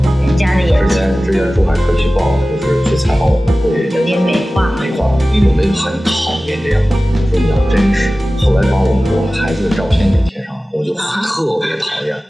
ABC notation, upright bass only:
X:1
M:4/4
L:1/16
Q:"Swing 16ths" 1/4=70
K:Cphr
V:1 name="Upright bass" clef=bass
C,,6- C,, F,,,3 C,, z C,,2 F,,, z | z6 z C,,3 =E,,4- E,, G,,,- | G,,,6- G,,, C,,3 G,,,4 F,,2 |]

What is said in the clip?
人家的眼前。之前之前珠海特区报就是去采访我们，会有点美化美化。我们又很讨厌这样。我说你要真实。后来把我们我们孩子的照片也贴上了，我就特别讨厌。